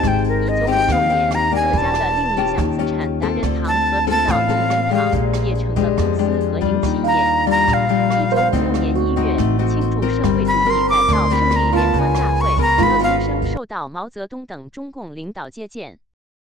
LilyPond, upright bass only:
\new Staff \with { instrumentName = "Upright bass" } { \clef bass \time 4/4 \key d \phrygian \tempo 4 = 141 aes,,2 ees,2 | e,,2 ees,2 | d,2 a,,2 | bes,,2 f,2 |
ees,2 bes,,2 | d,2 a,,2 | g,,2 d,2 | cis,2 gis,,2 | }